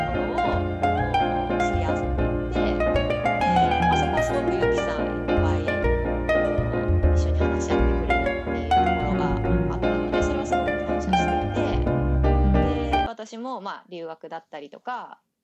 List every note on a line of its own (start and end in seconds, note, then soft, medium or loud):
0.00 0.47 A#1 medium
0.00 0.34 F5 loud
0.13 0.35 G#3 medium
0.13 0.35 C4 medium
0.13 0.35 D4 medium
0.13 0.35 F4 loud
0.38 0.65 F5 medium
0.44 0.70 G#3 medium
0.44 0.71 C4 medium
0.44 0.71 D4 medium
0.44 0.71 F4 loud
0.52 0.94 F2 loud
0.82 1.08 G#3 medium
0.82 1.09 C4 medium
0.82 1.08 D4 medium
0.82 1.09 G#4 medium
0.82 0.99 F5 medium
0.97 1.67 A#1 medium
0.97 1.13 G#5 loud
1.14 1.56 G5 loud
1.20 1.41 G#3 medium
1.20 1.41 C4 medium
1.20 1.41 D4 medium
1.20 1.41 F4 medium
1.49 1.76 G#3 medium
1.49 1.76 C4 medium
1.49 1.76 D4 medium
1.49 1.77 F4 loud
1.60 1.87 F5 loud
1.73 2.01 F2 medium
1.87 2.09 G#3 medium
1.87 2.09 C4 medium
1.87 2.09 D4 medium
1.87 2.09 F4 loud
2.03 2.17 C2 medium
2.18 2.88 A#1 medium
2.18 2.44 G#3 medium
2.18 2.45 C4 medium
2.18 2.45 D4 medium
2.18 2.45 F4 medium
2.55 2.77 G#3 loud
2.55 2.77 C4 medium
2.55 2.77 D4 medium
2.55 2.77 F4 loud
2.80 2.94 D#5 medium
2.86 3.13 G#3 medium
2.86 3.13 C4 medium
2.86 3.13 D4 medium
2.86 3.13 F4 medium
2.94 3.36 A#2 medium
2.94 3.10 C#5 medium
3.10 3.24 D5 medium
3.23 3.50 G#3 medium
3.23 3.51 C4 medium
3.23 3.51 D4 medium
3.23 3.51 G#4 medium
3.23 3.40 F5 loud
3.40 4.10 D#2 medium
3.40 3.55 G#5 loud
3.56 3.70 F#5 loud
3.61 3.69 G#3 medium
3.61 3.69 C4 medium
3.61 3.70 D4 medium
3.61 3.70 F4 medium
3.71 3.80 G5 medium
3.82 3.91 G#5 loud
3.92 4.18 G3 medium
3.92 4.19 A#3 medium
3.92 4.19 C#4 medium
3.92 4.19 F4 medium
3.92 4.03 G5 loud
4.03 4.16 F5 medium
4.15 4.57 A#1 medium
4.15 4.33 D#5 medium
4.30 4.51 G3 medium
4.30 4.51 A#3 medium
4.30 4.52 C#4 medium
4.30 4.52 F4 loud
4.30 4.46 C#5 medium
4.47 4.61 F4 medium
4.60 5.31 A#1 medium
4.60 4.87 G3 medium
4.60 4.87 A#3 medium
4.60 4.87 C#4 medium
4.60 4.87 F4 medium
4.60 4.76 A#4 medium
4.78 5.48 D5 medium
4.98 5.19 G#3 medium
4.98 5.19 C4 medium
4.98 5.20 D4 medium
4.98 5.20 F4 medium
5.28 5.55 G#3 loud
5.28 5.55 C4 loud
5.28 5.55 D4 loud
5.28 5.55 F4 loud
5.37 5.79 F2 medium
5.66 5.93 G#3 medium
5.66 5.93 C4 medium
5.66 5.93 D4 medium
5.66 5.93 F4 medium
5.66 5.82 D5 medium
5.82 6.52 A#1 medium
5.82 6.25 A#4 medium
6.04 6.25 G#3 medium
6.04 6.26 C4 medium
6.04 6.26 D4 medium
6.04 6.26 F4 medium
6.29 6.45 D#5 loud
6.34 6.61 G#3 medium
6.34 6.61 C4 medium
6.34 6.61 D4 medium
6.34 6.61 F4 medium
6.45 6.89 D5 medium
6.58 6.86 A#2 loud
6.73 6.94 G#3 medium
6.73 6.94 C4 medium
6.73 6.94 D4 medium
6.73 6.94 F4 medium
6.88 7.02 F2 medium
7.03 7.73 D#2 medium
7.03 7.29 G#3 medium
7.03 7.29 C4 medium
7.03 7.30 D4 medium
7.03 7.30 F4 medium
7.40 7.62 G3 loud
7.40 7.62 A#3 medium
7.40 7.62 C#4 medium
7.40 7.62 F4 loud
7.70 7.97 G3 loud
7.70 7.97 A#3 loud
7.70 7.97 C#4 loud
7.70 7.97 F4 loud
7.78 8.21 A#1 medium
8.08 8.35 G3 medium
8.08 8.35 A#3 medium
8.08 8.35 C#4 medium
8.08 8.35 F4 medium
8.08 8.24 F5 loud
8.24 8.94 D#2 medium
8.24 8.67 C#5 medium
8.47 8.54 G3 medium
8.47 8.54 A#3 medium
8.47 8.54 C#4 medium
8.47 8.54 F4 medium
8.71 8.85 F#5 loud
8.76 9.03 F#3 medium
8.76 9.03 A#3 medium
8.76 9.03 C#4 medium
8.76 9.03 F4 loud
8.86 9.28 F5 medium
9.00 9.28 A#1 loud
9.14 9.35 F#3 medium
9.14 9.35 A#3 medium
9.14 9.36 C#4 medium
9.14 9.36 F4 medium
9.30 9.44 G#1 medium
9.44 10.15 A#1 medium
9.44 9.71 F#3 medium
9.44 9.71 A#3 medium
9.44 9.71 C#4 medium
9.44 9.71 F4 medium
9.82 10.04 G#3 loud
9.82 10.04 C4 loud
9.82 10.04 D4 medium
9.82 10.04 F4 loud
10.12 10.39 G#3 loud
10.12 10.39 C4 loud
10.12 10.39 D4 medium
10.12 10.40 F4 loud
10.20 10.63 D2 loud
10.50 10.77 G#3 medium
10.50 10.77 C4 medium
10.50 10.77 D4 medium
10.50 10.77 F4 medium
10.50 10.66 F5 medium
10.66 11.36 D2 medium
10.66 11.09 D5 medium
10.88 10.96 G#3 medium
10.88 10.96 C4 medium
10.88 10.96 D4 medium
10.88 10.96 F4 medium
11.13 11.28 G5 loud
11.18 11.45 G#3 medium
11.18 11.45 C4 medium
11.18 11.45 D4 medium
11.18 11.45 F4 loud
11.28 11.72 F5 medium
11.41 11.69 G1 medium
11.56 11.77 G#3 medium
11.56 11.77 B3 medium
11.56 11.78 D4 medium
11.56 11.78 F4 medium
11.72 11.86 B1 medium
11.86 12.57 C2 medium
11.86 12.13 G#3 medium
11.86 12.13 B3 medium
11.86 12.13 D4 medium
11.86 12.13 F4 medium
12.23 12.45 A#3 loud
12.23 12.45 D4 medium
12.23 12.45 D#4 medium
12.23 12.45 G4 loud
12.54 12.81 A#3 loud
12.54 12.81 D4 loud
12.54 12.81 D#4 medium
12.54 12.81 G4 loud
12.62 13.04 D#2 medium
12.92 13.06 A#3 medium
12.92 13.06 D4 medium
12.92 13.06 D#4 medium
12.92 13.06 G4 medium
12.92 13.06 G5 loud